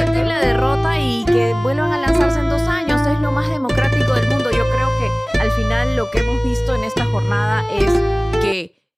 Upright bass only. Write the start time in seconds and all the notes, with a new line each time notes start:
Already playing: A1
0.44 A1
1.25 A1
2.06 A1
2.87 A1
3.70 A1
4.51 A1
5.34 A1
6.14 A1
6.96 A1
7.78 A1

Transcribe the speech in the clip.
acepten la derrota y que vuelvan a lanzarse en dos años. Es lo más democrático del mundo. Yo creo que al final lo que hemos visto en esta jornada es que